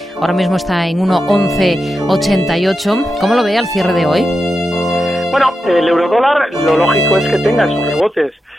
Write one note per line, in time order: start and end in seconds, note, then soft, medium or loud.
0.00 0.61 D5 medium
0.15 0.61 A3 medium
0.15 0.62 D4 medium
0.15 0.62 F4 medium
1.07 2.72 D2 medium
1.07 1.53 A3 medium
1.07 1.53 D4 medium
1.07 1.53 F4 medium
1.07 1.31 D5 medium
1.30 1.77 E5 medium
1.76 1.98 F5 medium
1.97 2.44 A3 medium
1.97 2.45 D4 medium
1.97 2.45 G#4 medium
1.97 2.22 D5 medium
2.20 2.63 E5 medium
2.63 2.86 F5 medium
2.86 3.08 E5 medium
2.91 3.36 A3 medium
2.91 3.36 D4 medium
2.91 3.36 F4 medium
3.09 3.53 G#5 medium
3.57 3.78 A5 medium
3.78 5.45 F2 loud
3.78 4.26 A3 medium
3.78 4.27 C4 medium
3.78 4.27 F4 medium
3.78 3.87 F5 medium
3.86 3.97 E5 medium
3.95 6.09 F5 loud
4.72 5.18 A3 medium
4.72 5.17 C4 medium
4.72 5.18 F4 medium
5.63 6.09 A3 medium
5.63 6.09 C4 medium
5.63 6.09 F4 medium
6.52 8.00 D2 loud
6.52 7.00 A3 medium
6.52 7.00 D4 medium
6.52 7.00 F4 loud
6.52 6.69 D5 loud
6.68 6.76 F5 medium
6.75 7.22 E5 loud
7.20 7.45 F5 loud
7.44 7.91 A3 medium
7.44 7.91 D4 medium
7.44 7.92 F4 medium
7.44 7.69 D5 medium
7.68 7.91 E5 medium
7.89 8.00 F5 loud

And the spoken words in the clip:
Ahora mismo está en 1,1188. ¿Cómo lo ve al cierre de hoy? Bueno, el eurodólar lo lógico es que tenga esos rebotes.